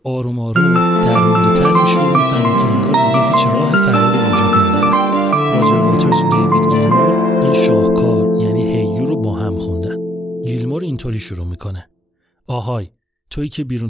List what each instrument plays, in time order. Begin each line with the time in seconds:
0.56 french horn section C3 F3 E4 A4, clean electric guitar F3, synth bell F6
0.76 clean electric guitar C4, violin section A5, synth bell E6
0.96 clean electric guitar A3
1.15 clean electric guitar F3, synth bell D6
1.35 clean electric guitar F3, synth bell E6
1.55 clean electric guitar C4
1.65 synth bell D6
1.75 clean electric guitar C4, violin section G5, synth bell C6
1.95 clean electric guitar C4, violin section F5
2.15 french horn section C3 G3 A#4, clean electric guitar C3, violin section E5, synth bell D6
2.35 clean electric guitar A#3
2.45 synth bell C6
2.54 clean electric guitar G3
2.74 clean electric guitar C3
2.94 clean electric guitar C3, violin section E5, synth bell A#5
3.14 clean electric guitar A#3, synth bell D6
3.34 clean electric guitar A#3, synth bell C6
3.54 clean electric guitar A#3
3.74 french horn section D3 F4, clean electric guitar G3, synth bell F6
3.94 clean electric guitar D4, violin section A5, synth bell E6
4.13 clean electric guitar A#3
4.33 clean electric guitar G3, synth bell D6
4.53 clean electric guitar G3, synth bell E6
4.73 clean electric guitar D4
4.83 synth bell D6
4.93 clean electric guitar D4, violin section G5, synth bell C6
5.13 clean electric guitar D4, violin section F5
5.33 french horn section D3 F3 E4 A4, clean electric guitar D3, violin section E5, synth bell D6
5.53 clean electric guitar A3
5.62 synth bell C6
5.73 clean electric guitar F3
5.92 clean electric guitar D3
6.12 clean electric guitar D3, synth bell A#5
6.32 clean electric guitar A3, synth bell D6
6.52 clean electric guitar A3, synth bell C6
6.72 clean electric guitar A3, violin section D5
6.86 clean electric guitar F3 A3
6.91 french horn section C3 F3 E4 A4, clean electric guitar C4, violin section C5, synth bell C6
6.98 clean electric guitar E4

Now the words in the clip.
آروم آروم درمونده تر میشه و می‌فهمه که انگار دیگه هیچ راه فراری وجود نداره. راجر واترز و دیوید گیلمور این شاهکار یعنی Hey You رو با هم خوندن. گیلمور اینطوری شروع می‌کنه. آهای تویی که بیرون